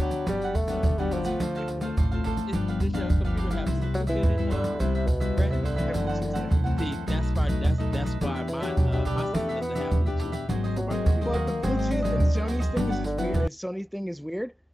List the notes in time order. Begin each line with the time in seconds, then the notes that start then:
Already playing: D3 F#3 B3 D4
0.00 D2 D4 G4 B4 F#5
0.11 pandeiro, shaker
0.27 G1 G2 F#3 G3 B3 D4 G4 B4 F#5, pandeiro, shaker, surdo
0.42 B4 F#5, pandeiro, shaker
0.46 G4
0.55 A3, muted cavaquinho stroke, pandeiro, shaker, surdo
0.68 F#3 B3 D4 G4 B4 F#5, pandeiro, shaker
0.83 G1 D3, pandeiro, shaker, surdo
0.98 F#3 G3 B3 D4 G4 B4 F#5, pandeiro, shaker
1.11 F3 D4 G4 B4 F#5, pandeiro, shaker
1.25 A3 C4 F4 G4 B4 F#5, pandeiro, shaker
1.40 D2 D3 D4 A4 C5 F5, pandeiro, shaker, surdo
1.55 A4 C5 F5, pandeiro, shaker
1.68 muted cavaquinho stroke, pandeiro, shaker
1.81 A3 C4 F4 A4 C5 F5, pandeiro, shaker
1.97 A1 A2 D4 A4 C5 F5, pandeiro, shaker, surdo
2.11 A3 C4 F4 A4 C5 F5, pandeiro, shaker
2.24 A1 D4 A4 C5 F5, pandeiro
2.37 pandeiro, shaker
2.53 G1 G2 F3 B3 D4 G4 B4 F5, pandeiro, shaker, surdo
2.68 G4 B4 F5, pandeiro, shaker
2.80 muted cavaquinho stroke, pandeiro, shaker, surdo
2.94 F3 B3 D4 G4 B4 F5, pandeiro, shaker
3.10 G1 D3, pandeiro, shaker, surdo
3.24 F3 B3 D4 G4 B4 F5, pandeiro, shaker
3.37 D4 G4 B4 F5, pandeiro
3.50 G3 B3 E4 G4 B4 F5, pandeiro, shaker
3.67 C2 C3 E4 B4 C5 E5, pandeiro, shaker, surdo
3.81 B4 C5 E5, pandeiro, shaker
3.94 F#3, muted cavaquinho stroke, pandeiro
4.07 E3 G3 B3 E4 B4 C5 E5, pandeiro, shaker
4.23 G2 E4 B4 C5 E5, pandeiro, shaker, surdo
4.38 G3 B3 E4 B4 C5 E5, pandeiro, shaker
4.50 G2 D3 E4 B4 C5 E5, pandeiro, shaker
4.64 pandeiro, shaker
4.79 C2 C3 G3 B3 E4 B4 C5 E5, pandeiro, shaker, surdo
4.95 B4 C5 E5, pandeiro, shaker
5.07 B2, muted cavaquinho stroke, pandeiro, shaker, surdo
5.20 G3 B3 E4 B4 C5 E5, pandeiro, shaker
5.37 C2 G2, pandeiro, shaker, surdo
5.51 C3 G3 B3 E4 B4 C5 E5, pandeiro, shaker
5.63 D3 E4 B4 C5 E5, pandeiro, shaker
5.76 E3 A3 B4 C5 E5, pandeiro, shaker
5.80 C4
5.92 F#1 F#2 E4 A4 C5 F#5, pandeiro, shaker, surdo
6.07 A4 C5 F#5, pandeiro, shaker
6.19 muted cavaquinho stroke, pandeiro, shaker
6.33 E3 A3 C4 A4 C5 F#5, pandeiro, shaker
6.49 C2 F#2 E4 A4 C5 F#5, pandeiro, shaker, surdo
6.64 E3 A3 C4 A4 C5 F#5, pandeiro, shaker
6.77 A1 E4 A4 C5 F#5, pandeiro, shaker
6.92 pandeiro, shaker
7.06 B1 B2 F#3 A3 D#4 A4 B4 D#5, pandeiro, shaker, surdo
7.21 A4 B4 D#5, pandeiro, shaker
7.34 muted cavaquinho stroke, pandeiro, shaker, surdo
7.47 F#3 A3 D#4 A4 B4 D#5, pandeiro, shaker
7.64 B1 F#2, pandeiro, shaker, surdo
7.78 F#3 A3 D#4 A4 B4 D#5, pandeiro, shaker
7.91 D#4 A4 B4 D#5, pandeiro, shaker
8.03 A4 B4 D#5, pandeiro, shaker
8.20 E2 E3 B3 D4 G4 B4 E5, pandeiro, shaker, surdo
8.34 G4 B4 E5, pandeiro, shaker
8.48 E3, muted cavaquinho stroke, pandeiro, shaker
8.60 F#3 B3 D4 G4 B4 E5, pandeiro, shaker
8.77 B1 B2 D4 G4 B4 E5, pandeiro, shaker, surdo
8.92 B3 D4 G4 B4 E5, pandeiro, shaker
9.04 B1 G3 D4 G4 B4 E5, pandeiro, shaker
9.18 pandeiro, shaker
9.33 E2 E3 A3 B3 D4 G4 B4 E5, pandeiro, shaker, surdo
9.49 G4 B4 E5, pandeiro, shaker
9.61 B3, muted cavaquinho stroke, pandeiro, shaker
9.75 B3 D4 G4 B4 E5, pandeiro, shaker
9.92 E2 B2, pandeiro, shaker, surdo
10.06 B3 D4 G4 B4 E5, pandeiro, shaker
10.19 D4 G4 B4 E5, pandeiro
10.32 G4 B4 E5, pandeiro, shaker
10.48 G#1 G#2 F#3 A#3 C4 F#4 G#4 C5 D#5, pandeiro, shaker, surdo
10.64 G#4 C5 D#5, pandeiro, shaker
10.76 F#3, muted cavaquinho stroke, pandeiro, shaker
10.89 F#3 G#3 A#3 C4 G#4 C5 D#5, pandeiro, shaker
11.06 D#2 D#3 F#4 G#4 C5 D#5, pandeiro, shaker, surdo
11.21 F#3 A#3 C4 G#4 C5 D#5, pandeiro, shaker
11.32 D#2 A#3 F#4 G#4 C5 D#5, pandeiro
11.47 pandeiro, shaker
11.62 G#1 G#2 F#3 A#3 C4 F#4 G#4 C5 D#5, pandeiro, shaker, surdo
11.77 G#4 C5 D#5, pandeiro, shaker
11.90 D4, muted cavaquinho stroke, pandeiro, shaker
12.02 F#3 A#3 C4 G#4 C5 D#5, pandeiro, shaker
12.20 D2, pandeiro, shaker, surdo
12.34 F#3 A#3 C4 G#4 C5 D#5, pandeiro, shaker
12.47 F#4 G#4 C5 D#5, pandeiro, shaker
12.60 G#4 C5 D#5, pandeiro, shaker
12.75 G1 G2 F#3 B3 D4 G4 B4 F#5, pandeiro, shaker, surdo
12.90 G4 B4 F#5, pandeiro, shaker
13.04 D3, muted cavaquinho stroke, pandeiro
13.18 E3 F#3 B3 D4 G4 B4 F#5, pandeiro, shaker
13.33 D2 D3 D4 G4 B4 F#5, pandeiro, shaker, surdo